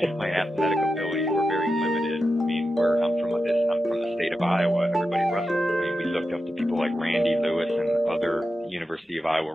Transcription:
<<
  \new Staff \with { instrumentName = "Flute" } { \time 12/8 \key bes \major \tempo 4. = 110 r4. a''8 g''8 ees''8 ees''16. a''32 g''8 a''8 bes''4~ bes''32 r16. | r1. | r4. a''8 g''8 f''8 c''2 r4 | r1. | }
  \new Staff \with { instrumentName = "Kalimba" } { \time 12/8 \key bes \major << { f''8 c''4 g'4. r8 g'4. bes'4~ | bes'8 g''4 d''4. r8 d''4. f''4~ | f''8 d''4 a'4. r8 a'4. c''4~ | c''8 g''4 d''4. r8 d''4. f''4 | } \\ { ees4 r8 ees'4 r8 ees'4 r8 bes4 r8 | bes4 r8 bes'4 r8 bes'4 r8 f'4 r8 | f4 r8 f'4 r8 f'4 r8 c'4 r8 | bes4 r8 bes'4 r8 bes'4 r8 f'4 r8 | } >> }
>>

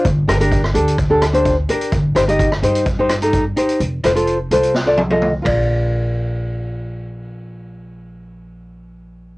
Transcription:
<<
  \new Staff \with { instrumentName = "Nylon-string guitar" } { \time 4/4 \key bes \major \tempo 4 = 128 r8 <d' g' bes'>16 <d' g' bes'>8 r16 <d' g' a'>8 r16 <d' g' a'>16 r16 <d' g' c''>8 r16 <d' g' bes'>8 | r8 <ees' g' c''>16 <ees' g' ees''>8 r16 <ees' g' c''>8 r16 <ees' g' c''>16 r16 <ees' g' a'>8 r16 <ees' g' c''>8 | r8 <f' a' c''>16 <f' a' c''>8 r16 <f' a' c''>8 r16 <f' a' d''>16 r16 <f' a' ees''>8 r16 <f' bes' d''>8~ | <f' bes' d''>1~ |
<f' bes' d''>1 | }
  \new Staff \with { instrumentName = "Upright bass" } { \clef bass \time 4/4 \key bes \major g,,8 g,,4 d,2 r8 | g,,8 g,,4 g,2 r8 | f,,8 f,,4 c,2 bes,,8~ | bes,,1~ |
bes,,1 | }
  \new DrumStaff \with { instrumentName = "Drums" } \drummode { \time 4/4 <hh bd>8 <hh ss>16 hh16 <hh bd>16 ss16 hh16 hh16 <hh bd>8 <hh ss>16 hh16 <hh bd>8 hh16 hh16 | <hh bd>8 <hh ss>16 hh16 <hh bd>16 ss16 hh16 hh16 <hh bd>8 <hh ss>16 hh16 <hh bd>8 hh16 hh16 | hh8 <hh ss>16 hh16 hh8 hh16 hh16 sn8 tommh16 tommh16 toml8 <bd cymr>8 | r4 r4 r4 r4 |
r4 r4 r4 r4 | }
>>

